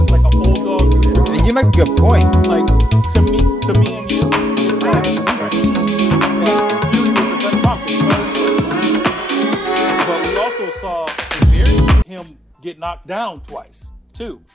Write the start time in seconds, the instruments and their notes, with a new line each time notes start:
Already playing: violin section B4 B5
0.08 fm bass B1, closed hi-hat
0.32 analog polysynth A3 C#4 D#4 G#4, closed hi-hat
0.44 fm bass B1, analog polysynth A3 C#4 D#4 G#4, closed hi-hat
0.55 closed hi-hat
0.79 fm bass B1, analog polysynth A3 C#4 D#4 G#4, closed hi-hat
0.92 closed hi-hat
1.02 analog polysynth A3 C#4 D#4 G#4, closed hi-hat
1.15 fm bass B1, horn section F#3 F#4, closed hi-hat
1.26 analog polysynth A3 C#4 D#4 G#4, closed hi-hat
1.39 fm bass A1, closed hi-hat
1.50 closed hi-hat
1.62 fm bass G#2
1.73 fm bass E2, analog polysynth G#3 C#4 E4 G#4, closed hi-hat
1.86 closed hi-hat
1.97 fm bass E2, closed hi-hat
2.09 horn section F#3 F#4, closed hi-hat
2.21 analog polysynth G#3 C#4 E4 F#4, closed hi-hat
2.33 fm bass E2, analog polysynth G#3 C#4 E4 F#4, closed hi-hat
2.44 closed hi-hat
2.68 fm bass A1, analog polysynth A3 B3 C#4 G#4, closed hi-hat
2.80 closed hi-hat
2.91 fm bass A2, closed hi-hat
3.04 fm bass E2, closed hi-hat
3.14 fm bass E2, analog polysynth A3 B3 C#4 G#4, closed hi-hat
3.27 fm bass E1, closed hi-hat
3.38 fm bass E1, closed hi-hat
3.62 fm bass A2, closed hi-hat
3.74 fm bass A2, closed hi-hat
3.86 fm bass B1, violin section C#5 C#6, closed hi-hat, riser
4.09 analog polysynth A3 C#4 D#4 G#4, open hi-hat
4.21 fm bass B1, analog polysynth A3 C#4 D#4 G#4, closed hi-hat, low conga, shaker
4.33 clap, closed hi-hat
4.56 fm bass B1, analog polysynth A3 C#4 D#4 G#4, open hi-hat
4.69 cross-stick, closed hi-hat
4.80 analog polysynth A3 C#4 D#4 G#4, closed hi-hat
4.93 fm bass B1, horn section F#3 F#4, cross-stick, closed hi-hat, low conga, shaker
5.04 analog polysynth A3 C#4 D#4 G#4, open hi-hat, high conga
5.16 fm bass A1, closed hi-hat, shaker
5.28 clap, closed hi-hat, shaker
5.40 fm bass G#2
5.51 fm bass E2, analog polysynth G#3 C#4 E4 G#4, open hi-hat
5.63 closed hi-hat, high conga, shaker
5.75 fm bass E2, closed hi-hat, shaker
5.87 open hi-hat, shaker
5.98 analog polysynth G#3 C#4 E4 F#4, open hi-hat
6.11 fm bass E2, analog polysynth G#3 C#4 E4 F#4, clap, closed hi-hat, low conga, shaker
6.22 clap, closed hi-hat
6.35 shaker
6.45 fm bass A1, horn section G#3 G#4, analog polysynth A3 B3 C#4 G#4, open hi-hat
6.58 cross-stick, closed hi-hat, shaker
6.69 fm bass A2, closed hi-hat, shaker
6.82 cross-stick, closed hi-hat, low conga, shaker
6.92 fm bass E2, analog polysynth A3 B3 C#4 G#4, open hi-hat, high conga
7.05 fm bass A2, closed hi-hat, shaker
7.17 fm bass A2, clap, closed hi-hat, shaker
7.30 shaker
7.40 fm bass E2, open hi-hat
7.53 fm bass E2, closed hi-hat, high conga, shaker
7.63 fm bass B1, kick, closed hi-hat, shaker
7.76 shaker
7.87 analog polysynth A3 C#4 D#4 G#4, open hi-hat
8.00 fm bass B1, analog polysynth A3 C#4 D#4 G#4, closed hi-hat, low conga, shaker
8.11 kick, clap, closed hi-hat, shaker
8.24 shaker
8.34 fm bass B1, analog polysynth A3 C#4 D#4 G#4, open hi-hat
8.47 cross-stick, closed hi-hat, shaker
8.58 analog polysynth A3 C#4 D#4 G#4, kick, closed hi-hat, shaker
8.70 fm bass B1, horn section F#3 F#4, cross-stick, closed hi-hat, low conga, shaker
8.81 analog polysynth A3 C#4 D#4 G#4, open hi-hat, high conga
8.94 fm bass A1, closed hi-hat, shaker
9.06 kick, clap, closed hi-hat, shaker
9.18 fm bass G#2, shaker
9.29 fm bass E2, analog polysynth G#3 C#4 E4 G#4, open hi-hat
9.41 closed hi-hat, high conga, shaker
9.53 fm bass E2, kick, closed hi-hat, shaker
9.65 horn section F#3 F#4, open hi-hat, shaker
9.76 analog polysynth G#3 C#4 E4 F#4, open hi-hat
9.88 fm bass E2, analog polysynth G#3 C#4 E4 F#4, clap, closed hi-hat, low conga, shaker
10.00 kick, clap, closed hi-hat, high conga, shaker
10.12 shaker
10.23 fm bass A1, analog polysynth A3 B3 C#4 G#4, kick, open hi-hat
10.35 cross-stick, closed hi-hat, shaker
11.07 snare
11.18 snare
11.31 snare
11.42 fm bass B1, violin section B4 B5, kick, closed hi-hat, crash, impact, shaker
11.54 shaker
11.65 analog polysynth A3 C#4 D#4 G#4, open hi-hat
11.78 fm bass B1, analog polysynth A3 C#4 D#4 G#4, closed hi-hat, low conga, shaker
11.89 kick, clap, closed hi-hat, shaker